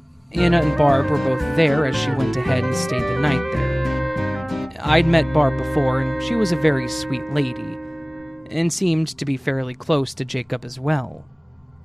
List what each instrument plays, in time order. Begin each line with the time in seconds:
0.36 upright bass C2, steel-string acoustic guitar C3 G3 A#3 D#4 G4, clarinet D#4 A#4
0.52 clarinet C5
0.61 steel-string acoustic guitar C3 G3 A#3 D#4 G4
0.77 clarinet D#5
0.88 upright bass G1, steel-string acoustic guitar C3 G3 A#3 D#4 G4, clarinet D5
1.03 clarinet C5
1.16 steel-string acoustic guitar C3 G3 A#3 D#4 G4
1.40 upright bass D2, steel-string acoustic guitar D3 A3 C4 F#4 A4, clarinet D4 B4
1.66 steel-string acoustic guitar D3 A3 C4 F#4 A4, clarinet A4
1.93 upright bass A1, steel-string acoustic guitar D3 A3 C4 F#4 A4, clarinet C5
2.19 steel-string acoustic guitar D3 A3 C4 F#4 A4, clarinet E4
2.34 clarinet F#4
2.45 upright bass G1, steel-string acoustic guitar D3 F3 B3 D4 G4, clarinet G4 B4
2.62 clarinet C5
2.72 steel-string acoustic guitar D3 F3 B3 D4 G4
2.89 clarinet D#5
2.98 upright bass D2, steel-string acoustic guitar D3 F3 B3 D4 G4, clarinet D5
3.16 clarinet B4
3.25 steel-string acoustic guitar D3 F3 B3 D4 G4
3.45 clarinet C5
3.54 upright bass C2, steel-string acoustic guitar C3 G3 C4 D#4 G4, clarinet F4
3.84 steel-string acoustic guitar C3 G3 C4 D#4 G4, clarinet D#4
4.16 upright bass G1, steel-string acoustic guitar C3 G3 C4 D#4 G4, clarinet D#4
4.36 clarinet C4
4.50 steel-string acoustic guitar C3 G3 C4 D#4 G4
4.86 upright bass C2, steel-string acoustic guitar C3 G3 C4 D#4 G4, clarinet D#4 C5